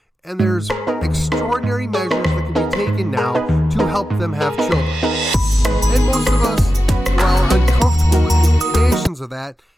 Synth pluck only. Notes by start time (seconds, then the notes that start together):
0.39 G#2
0.70 G#4 A#4
0.87 B3 D#4 G#4 A#4
1.01 D#2
1.32 B3 D#4 G#4 A#4
1.63 G#2
1.93 G#4 C#5
2.11 B3 D#4 G#4 A#4
2.25 D#2
2.55 B3 D#4 G#4 A#4
2.87 G#2
3.17 G#4 A#4
3.35 B3 D#4 G#4 B4
3.48 D#2
3.79 B3 D#4 G#4 A#4
4.10 G#2
4.41 G#4 A#4
4.58 B3 D#4 G#4 A#4
4.72 D#2
5.03 B3 D#4 G#4 A#4
5.64 G#3 B3 D#4 G#4 B4
6.26 G#4 B4
6.44 G#3 B3 D#4 G#4 B4
6.88 F#3 B3 C#4 F#4 B4
7.50 F#3 B3 C#4 F#4 B4
8.12 F#3 A#3 D#4 F#4 A#4
8.74 F#4 A#4
8.91 F#3 A#3 D#4 F#4 A#4